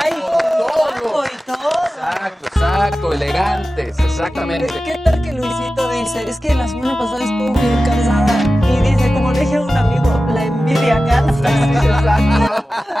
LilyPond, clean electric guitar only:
\new Staff \with { instrumentName = "Clean electric guitar" } { \time 7/8 \key cis \dorian \tempo 4 = 84 r2. r8 | gis'4 eis'4 dis'8 cis'8 eis'8~ | eis'8 e'8 e'4 dis'8 e'8 dis'8 | eis'8 dis'8 cis'8 eis'8 cis'4 eis''8~ |
eis''8 r8 e''4 cis'8 dis'8 cis'8 | }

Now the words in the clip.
Ay, con guapo y todo. Exacto, exacto. Elegantes, exactamente. ¿Qué tal que Luisito dice? Es que la semana pasada estuvo bien cansada y dice, como le dije a un amigo, la envidia cansa. exacto.